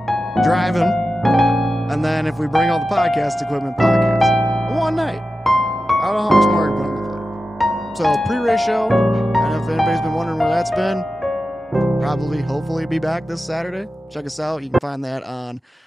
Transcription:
0.00 0.32 A#1 soft
0.00 0.32 G#3 soft
0.00 0.33 C#4 soft
0.00 0.33 F4 soft
0.00 0.39 F5 medium
0.00 0.40 A#5 medium
0.00 0.40 C#6 medium
0.08 0.37 G#5 medium
0.36 1.22 A1 soft
0.36 1.22 F3 soft
0.36 1.23 C4 soft
0.36 1.23 D#4 soft
0.36 0.81 F#5 medium
0.81 1.25 F5 medium
1.23 3.75 A#1 soft
1.23 3.76 F3 soft
1.23 3.76 A#3 soft
1.23 3.76 C#4 soft
1.23 1.32 G#5 medium
1.34 1.40 G5 medium
1.39 2.55 G#5 medium
2.55 2.97 G5 medium
2.97 3.39 F5 medium
3.78 6.26 A#1 medium
3.78 6.26 G3 soft
3.78 6.27 C4 soft
3.78 6.27 E4 soft
3.78 4.22 E5 medium
4.21 5.47 G5 medium
5.46 5.89 C6 medium
5.89 6.31 C#6 medium
6.29 8.87 G#1 medium
6.29 8.88 G#3 soft
6.29 8.88 C4 soft
6.29 8.88 F4 soft
6.29 7.62 C6 loud
7.60 8.06 A#5 medium
8.05 8.49 G#5 medium
8.48 8.92 F5 medium
8.89 11.69 A#1 medium
8.89 11.70 G3 soft
8.89 11.70 A#3 soft
8.89 11.70 G4 soft
8.89 9.35 C#5 medium
9.35 9.80 A#5 medium
9.79 10.41 G5 medium
10.40 10.73 F5 medium
10.72 11.22 D#5 medium
11.22 11.74 C#5 medium
11.72 14.70 C2 soft
11.72 14.70 E3 soft
11.72 14.70 G3 soft
11.72 14.71 G4 soft
11.72 14.28 C5 medium
14.74 14.79 F1 medium
14.74 14.79 F2 medium
14.74 14.79 F4 medium
14.74 14.79 G#4 medium
14.74 14.79 C5 medium

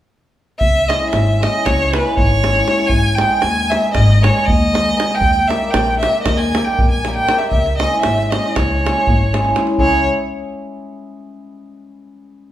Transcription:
0.59 0.92 C#2 medium
0.59 0.89 E5 loud
0.59 davul low medium
0.88 1.38 G#3 medium
0.88 1.03 C#4 medium
0.88 1.04 E4 medium
0.88 1.04 G#4 medium
0.88 1.10 D#5 medium
0.88 davul high medium
1.10 1.44 G#1 medium
1.10 1.44 E5 medium
1.10 davul high medium
1.39 1.92 G#3 medium
1.39 1.55 C#4 soft
1.39 1.56 E4 medium
1.39 1.56 G#4 medium
1.39 1.67 D#5 medium
1.39 davul high medium
1.65 1.97 C#2 medium
1.65 1.95 C#5 medium
1.65 davul high medium
1.65 davul low medium
1.80 davul high soft
1.93 2.41 G#3 medium
1.93 2.09 C#4 soft
1.93 2.09 E4 soft
1.93 2.09 G#4 medium
1.93 2.17 B4 medium
1.93 davul high medium
2.05 davul high soft
2.17 2.61 G#1 medium
2.17 2.88 C#5 medium
2.17 davul low medium
2.43 2.65 G#3 medium
2.43 2.58 C#4 soft
2.43 2.58 E4 soft
2.43 2.58 G#4 medium
2.43 davul high medium
2.66 2.95 G#3 soft
2.66 2.81 C#4 soft
2.66 2.81 E4 soft
2.66 2.81 G#4 soft
2.66 davul high soft
2.79 davul high soft
2.87 3.22 G#1 medium
2.87 3.17 G#5 medium
2.87 davul low medium
3.15 3.69 G#3 medium
3.15 3.33 B3 medium
3.15 3.33 D#4 medium
3.15 3.34 G#4 medium
3.15 3.43 G5 medium
3.15 davul high medium
3.42 3.75 D#2 medium
3.42 3.72 G#5 loud
3.42 davul high medium
3.70 4.20 G#3 medium
3.70 3.86 B3 medium
3.70 3.86 D#4 medium
3.70 3.86 G#4 medium
3.70 3.93 E5 medium
3.70 davul high medium
3.94 4.28 G#1 medium
3.94 4.24 D#5 medium
3.94 davul high medium
3.94 davul low medium
4.10 davul high soft
4.21 4.72 G#3 soft
4.21 4.38 B3 medium
4.21 4.38 D#4 soft
4.21 4.38 G#4 medium
4.21 4.47 C#5 medium
4.21 davul high medium
4.37 davul high soft
4.45 4.92 D#2 medium
4.45 5.16 D#5 loud
4.45 davul low medium
4.73 4.94 G#3 medium
4.73 4.88 B3 soft
4.73 4.88 D#4 soft
4.73 4.89 G#4 medium
4.73 davul high medium
4.96 5.26 G#3 medium
4.96 5.11 B3 soft
4.96 5.11 D#4 medium
4.96 5.12 G#4 medium
5.00 davul high medium
5.11 davul high soft
5.15 5.49 G5 medium
5.20 5.52 D#2 medium
5.20 davul low medium
5.48 6.00 G3 medium
5.48 5.64 A#3 medium
5.48 5.64 D#4 medium
5.48 5.64 G4 medium
5.48 5.72 E5 medium
5.48 davul high medium
5.70 6.05 A#1 medium
5.70 5.99 G5 medium
5.70 davul high medium
5.99 6.53 G3 soft
5.99 6.17 A#3 medium
5.99 6.17 D#4 soft
5.99 6.17 G4 medium
5.99 6.22 E5 medium
5.99 davul high medium
6.23 6.39 D#5 medium
6.23 davul high medium
6.23 davul low medium
6.27 6.58 D#2 medium
6.37 6.66 G#5 medium
6.37 davul high soft
6.54 7.04 G3 medium
6.54 6.70 A#3 soft
6.54 6.70 D#4 soft
6.54 6.70 G4 medium
6.54 davul high medium
6.64 6.90 G5 medium
6.79 7.23 A#1 medium
6.79 davul low medium
6.91 7.14 G#5 medium
7.05 7.28 G3 medium
7.05 7.20 A#3 soft
7.05 7.20 D#4 soft
7.05 7.20 G4 medium
7.05 davul high soft
7.16 7.40 G5 medium
7.29 7.56 G3 medium
7.29 7.43 A#3 soft
7.29 7.44 D#4 soft
7.29 7.44 G4 medium
7.29 davul high medium
7.38 7.49 E5 medium
7.38 davul high soft
7.50 7.83 C#2 medium
7.50 7.77 E5 medium
7.50 davul low medium
7.66 davul high soft
7.78 8.31 G#3 medium
7.78 7.95 C#4 medium
7.78 7.95 E4 soft
7.78 8.01 D#5 medium
7.78 davul high medium
7.83 7.96 G#4 medium
8.01 8.23 E5 medium
8.01 davul high medium
8.05 8.36 G#1 medium
8.18 davul high soft
8.23 8.32 E5 medium
8.30 8.82 G#3 medium
8.30 8.47 C#4 medium
8.30 8.47 E4 soft
8.30 8.57 D#5 medium
8.30 davul high medium
8.34 8.48 G#4 medium
8.46 davul high soft
8.55 8.88 C#2 medium
8.55 9.57 C#5 medium
8.55 davul high medium
8.55 davul low medium
8.83 9.32 G#3 medium
8.83 8.99 C#4 soft
8.83 8.99 E4 soft
8.83 8.99 G#4 medium
8.83 davul high medium
9.07 9.51 G#1 medium
9.07 davul low medium
9.33 9.54 G#3 medium
9.33 9.47 C#4 medium
9.33 9.48 E4 soft
9.33 9.48 G#4 medium
9.33 davul high medium
9.45 davul high soft
9.55 9.78 G#3 medium
9.55 9.70 C#4 medium
9.55 9.70 E4 medium
9.55 9.71 G#4 medium
9.55 davul high medium
9.67 davul high soft
9.78 10.06 C#2 medium
9.78 10.06 G#3 medium
9.78 10.06 C#4 medium
9.78 10.06 E4 medium
9.78 10.06 G#4 medium
9.78 10.07 C#5 medium
9.78 davul low medium

